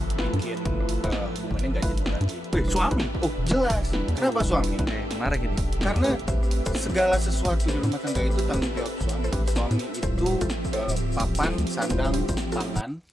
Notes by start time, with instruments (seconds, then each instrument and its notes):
Already playing: analog synth bass G1, string machine F3 A4 B4 E5
0.10 closed hi-hat
0.18 tine electric piano A3 E4 F4 B4, snare
0.33 analog synth bass G2, closed hi-hat
0.42 open hi-hat
0.57 closed hi-hat
0.65 analog synth bass G1, tine electric piano A3 E4 F4 B4, kick, closed hi-hat
0.80 cross-stick
0.89 open hi-hat
1.04 analog synth bass D1, tine electric piano A3 E4 F4 B4, kick, cross-stick, closed hi-hat
1.12 snare
1.36 open hi-hat
1.51 analog synth bass G1, kick
1.59 closed hi-hat
1.82 analog synth bass G1, tine electric piano A3 E4 F4 B4, kick, open hi-hat
1.98 closed hi-hat
2.06 snare
2.21 analog synth bass G2, closed hi-hat
2.29 string machine D4 G4 B4, open hi-hat
2.44 closed hi-hat
2.53 analog synth bass E1, tine electric piano G3 D4 E4 B4, kick, closed hi-hat
2.68 cross-stick
2.76 open hi-hat
2.91 analog synth bass B1, tine electric piano G3 D4 E4 B4, kick, cross-stick, closed hi-hat
3.00 snare
3.15 kick
3.23 open hi-hat
3.38 analog synth bass E1
3.47 closed hi-hat
3.70 analog synth bass E1, kick, open hi-hat
3.85 closed hi-hat
3.93 tine electric piano G3 D4 E4 B4, snare
4.08 analog synth bass E2, closed hi-hat
4.17 string machine A4, open hi-hat
4.32 closed hi-hat
4.40 analog synth bass E1, tine electric piano G3 D4 E4 B4, kick, closed hi-hat
4.55 cross-stick
4.64 open hi-hat
4.79 analog synth bass B1, tine electric piano G3 D4 E4 B4, kick, cross-stick, closed hi-hat
4.87 snare
5.11 snare, open hi-hat
5.26 analog synth bass E1, kick
5.34 closed hi-hat
5.57 analog synth bass E1, kick, open hi-hat
5.73 closed hi-hat
5.81 snare
5.96 analog synth bass E2, closed hi-hat
6.04 tine electric piano A3 C4 G4 B4, string machine C4 B4, open hi-hat
6.19 closed hi-hat
6.28 analog synth bass A1, tine electric piano A3 C4 G4 B4, synth pluck C5 E5, kick, closed hi-hat, shaker
6.43 cross-stick, shaker
6.51 open hi-hat
6.66 analog synth bass E1, tine electric piano A3 C4 G4 B4, synth pluck A4 C5, kick, cross-stick, closed hi-hat, shaker
6.75 snare, shaker
6.89 kick, shaker
6.98 synth pluck C5 E5, open hi-hat
7.13 analog synth bass A1, shaker
7.22 closed hi-hat, shaker
7.36 shaker
7.45 analog synth bass A1, kick, open hi-hat
7.60 closed hi-hat, shaker
7.68 tine electric piano A3 C4 G4 B4, synth pluck A4 C5, snare, shaker
7.83 analog synth bass A2, closed hi-hat, shaker
7.92 string machine A4, open hi-hat
8.07 synth pluck B4 D5, closed hi-hat, shaker
8.15 analog synth bass A1, tine electric piano A3 C4 G4 B4, kick, closed hi-hat, shaker
8.30 cross-stick, shaker
8.39 synth pluck G4 B4, open hi-hat
8.53 analog synth bass E1, tine electric piano A3 C4 G4 B4, kick, cross-stick, closed hi-hat, shaker
8.62 snare, shaker
8.77 synth pluck A4 C5, shaker
8.86 open hi-hat
9.01 analog synth bass A1, kick, shaker
9.09 closed hi-hat, shaker
9.24 synth pluck A4 C5, shaker
9.32 analog synth bass A1, tine electric piano A3 C4 G4 B4, kick, open hi-hat
9.48 synth pluck G4 B4, closed hi-hat, shaker
9.56 snare, shaker
9.71 analog synth bass A2, closed hi-hat, shaker
9.79 string machine F3 C4 G4, open hi-hat
9.94 closed hi-hat, shaker
10.03 analog synth bass D1, tine electric piano G3 E4 F4 C5, synth pluck A4 C5, kick, closed hi-hat, shaker
10.18 cross-stick, shaker
10.26 open hi-hat
10.41 analog synth bass A1, tine electric piano G3 E4 F4 C5, synth pluck F4 A4, kick, cross-stick, closed hi-hat, shaker
10.49 snare, shaker
10.65 kick, shaker
10.73 synth pluck A4 C5, open hi-hat
10.88 analog synth bass D1, shaker
10.96 closed hi-hat, shaker
11.12 shaker
11.20 analog synth bass D1, kick, open hi-hat
11.35 closed hi-hat, shaker
11.43 tine electric piano G3 E4 F4 C5, synth pluck F4 A4, snare, shaker
11.58 analog synth bass D2, closed hi-hat, shaker
11.67 open hi-hat
11.82 synth pluck D4 B4, closed hi-hat, shaker
11.90 analog synth bass D1, tine electric piano G3 E4 F4 C5, kick, closed hi-hat, shaker
12.04 cross-stick, shaker
12.14 synth pluck E4 G4, open hi-hat
12.29 analog synth bass A1, tine electric piano G3 E4 F4 C5, kick, cross-stick, closed hi-hat, shaker
12.37 snare, shaker
12.52 synth pluck F4 A4, closed hi-hat, shaker
12.61 snare, open hi-hat
12.76 analog synth bass D1, kick, shaker